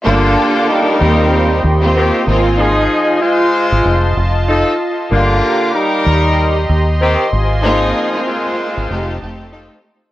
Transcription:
0.04 fingered electric bass G1, horn section D3 A#3 F4, string section A#3 D4 F4 A4, analog synth pad G4 F5 G5 D6
0.69 horn section G3 D#4 A#4
1.00 fingered electric bass D#2, string section A#3 C4 F4 G4, analog synth pad D#5 C6
1.64 fingered electric bass D#2
1.81 string section A#3 C4 F4 G4
1.96 horn section D#3 C4 G4
2.27 fingered electric bass G#1, string section A#3 C4 D#4 F4, analog synth pad F4 G#5
2.58 horn section F3 D#4 G#4
3.22 horn section G#3 F4 C5
3.72 fingered electric bass G#1
3.85 fingered electric bass F1, analog synth pad F4 A5
4.17 fingered electric bass F1
4.48 horn section F3 D#4 A4
5.10 fingered electric bass G1, horn section D3 A#3 F4, analog synth pad G4 F5 A#5 D6
5.74 horn section G3 D#4 A#4
6.05 fingered electric bass D#2, analog synth pad D#5 C6
6.69 fingered electric bass D#2
7.01 horn section D#3 C4 G4
7.32 fingered electric bass G#1, analog synth pad F4 G#5
7.62 horn section F3 D#4 G#4, string section A#3 C4 D#4 F4
8.14 string section A#3 C4 D#4 F4
8.27 horn section G#3 F4 C5
8.77 fingered electric bass G#1
8.90 fingered electric bass F1, string section A3 C4 D#4 G4, analog synth pad A5
9.21 fingered electric bass F1, string section A3 C4 D#4 G4
9.52 horn section F3 D#4 A4

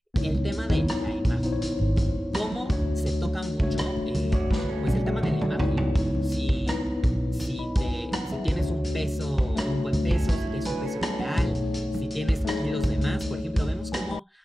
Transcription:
0.14 fingered electric bass C#2, tine electric piano B3 D#4 E4 C#5, kick, closed hi-hat, muted conga
0.35 high conga
0.52 closed hi-hat
0.69 fingered electric bass D#2, tine electric piano B3 D#4 E4 C#5, kick, high conga
0.88 cross-stick, closed hi-hat, muted conga
1.07 muted fingered electric bass stroke, muted conga
1.25 fingered electric bass B1, kick, closed hi-hat, high conga, low conga
1.43 tine electric piano B3 D#4 E4 C5, closed hi-hat
1.52 tine electric piano C#5
1.61 muted fingered electric bass stroke, closed hi-hat, low conga
1.79 fingered electric bass G#1, muted conga
1.96 kick, closed hi-hat, high conga
2.33 cross-stick, closed hi-hat, muted conga, high conga
2.52 high conga
2.69 fingered electric bass D2, tine electric piano A3 D4 F#4 C#5, kick, closed hi-hat
3.06 closed hi-hat, muted conga
3.25 muted conga, high conga
3.42 closed hi-hat
3.60 fingered electric bass C#2, tine electric piano A3 D4 F#4 C#5, kick, high conga
3.77 cross-stick, closed hi-hat, muted conga
3.97 muted fingered electric bass stroke, muted conga
4.14 fingered electric bass D2, closed hi-hat, high conga, low conga
4.32 tine electric piano D3 A3 F#4 C#5, clean electric guitar F#4 D5, kick, closed hi-hat
4.51 clean electric guitar D4 B4, kick, snare, low conga
4.69 clean electric guitar C#4 A4
4.86 fingered electric bass B1, tine electric piano F#4 D5, high tom, high conga
5.06 clean electric guitar A3 F#4, tine electric piano G#4 E5
5.23 tine electric piano A4 F#5, mid tom, muted conga, high conga
5.41 tine electric piano F#4 D5, mid tom, high conga
5.58 fingered electric bass C#2, tine electric piano B3 D#4 E4 C#5, floor tom
5.77 floor tom
5.95 fingered electric bass C#2, tine electric piano B3 D#4 E4 C#5, kick, closed hi-hat, muted conga
6.15 high conga
6.32 closed hi-hat
6.49 kick
6.66 tine electric piano B3 D#4 E4 B4, cross-stick, closed hi-hat
7.04 fingered electric bass B1, kick, closed hi-hat, high conga, low conga
7.40 closed hi-hat, muted conga, low conga
7.58 tine electric piano D#5 B5, muted conga
7.75 tine electric piano B4 G#5, kick, closed hi-hat, high conga
8.12 tine electric piano F#5, cross-stick, closed hi-hat, muted conga, high conga
8.30 tine electric piano G#4 E5, muted conga, high conga
8.48 fingered electric bass D2, tine electric piano A3 D4 F#4, kick, closed hi-hat
8.52 tine electric piano C5
8.59 tine electric piano C#5
8.84 closed hi-hat, muted conga
9.03 high conga
9.20 closed hi-hat
9.38 kick
9.56 tine electric piano A3 D4 F#4 C#5, cross-stick, closed hi-hat, muted conga
9.93 fingered electric bass D2, closed hi-hat, high conga, low conga
10.11 clean electric guitar C#4 A4, kick
10.29 clean electric guitar E4 C#5, kick, closed hi-hat, muted conga, low conga
10.47 muted conga
10.65 clean electric guitar D4 B4, tine electric piano B4 G#5, closed hi-hat, high conga
10.85 clean electric guitar C#4 A4
11.01 tine electric piano C#5 A5, cross-stick, closed hi-hat, muted conga, high conga
11.19 tine electric piano A4 F#5, high conga
11.36 fingered electric bass B1, tine electric piano A3 D#4 G#4 C#5, kick, closed hi-hat
11.55 closed hi-hat
11.74 closed hi-hat, muted conga
11.94 muted conga, high conga
12.10 closed hi-hat
12.29 kick
12.45 tine electric piano A3 D#4 G#4 C#5, cross-stick, closed hi-hat, muted conga
12.65 muted conga
12.83 fingered electric bass C#2, kick, closed hi-hat, high conga, low conga
13.01 closed hi-hat
13.21 closed hi-hat, muted conga, low conga
13.38 muted conga
13.56 kick, closed hi-hat, high conga
13.92 tine electric piano B4 G#5, cross-stick, closed hi-hat, muted conga, high conga
14.11 tine electric piano D#5 B5, high conga

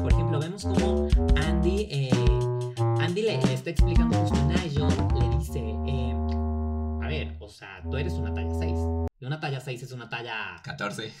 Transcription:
0.10 bass clarinet A#2, kick, closed hi-hat
0.41 closed hi-hat
0.60 bass clarinet F2, closed hi-hat
0.74 snare, closed hi-hat
0.78 bass clarinet D2
0.97 closed hi-hat
1.10 bass clarinet E2, kick, closed hi-hat
1.28 kick, closed hi-hat
1.42 bass clarinet C#2, closed hi-hat
1.63 closed hi-hat
1.77 closed hi-hat
1.94 closed hi-hat
2.10 bass clarinet B2, snare, closed hi-hat
2.27 kick
2.41 closed hi-hat
2.61 closed hi-hat
2.77 bass clarinet A#2, closed hi-hat
2.96 closed hi-hat
3.08 closed hi-hat
3.27 bass clarinet C3, closed hi-hat
3.41 snare, closed hi-hat
3.77 bass clarinet A#2, kick, closed hi-hat
3.95 bass clarinet A#3, kick, closed hi-hat
4.12 bass clarinet G#2, snare
4.30 bass clarinet D#2, snare
4.55 snare
4.77 bass clarinet F2, mid tom
4.89 snare
4.96 bass clarinet G2, mid tom
5.10 bass clarinet A#2, floor tom
5.21 floor tom
5.32 floor tom
5.45 bass clarinet D#2
7.79 bass clarinet E2

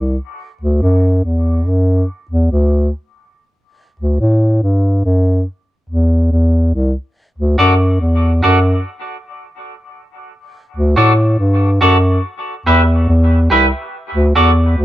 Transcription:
Already playing: bass clarinet C2
0.61 bass clarinet D2
0.82 bass clarinet F#2
1.25 bass clarinet E2
1.67 bass clarinet F#2
2.31 bass clarinet E2
2.52 bass clarinet D2
4.00 bass clarinet D2
4.21 bass clarinet A2
4.63 bass clarinet G2
5.05 bass clarinet F#2
5.90 bass clarinet E2
6.32 bass clarinet E2
6.74 bass clarinet C2
7.38 bass clarinet D2
7.58 bass clarinet F#2, clean electric guitar F#4 A4 D5
8.01 bass clarinet E2
8.43 bass clarinet F#2, clean electric guitar F#4 A4 D5
10.76 bass clarinet D2
10.96 bass clarinet A2, clean electric guitar F#4 A4 D5
11.39 bass clarinet G2
11.81 bass clarinet F#2, clean electric guitar F#4 A4 D5
12.66 bass clarinet E2, clean electric guitar G4 B4 E5
13.09 bass clarinet E2
13.50 bass clarinet C2, clean electric guitar G4 B4 E5
14.15 bass clarinet D2
14.35 bass clarinet E2, clean electric guitar F#4 A4 D5
14.78 bass clarinet D2

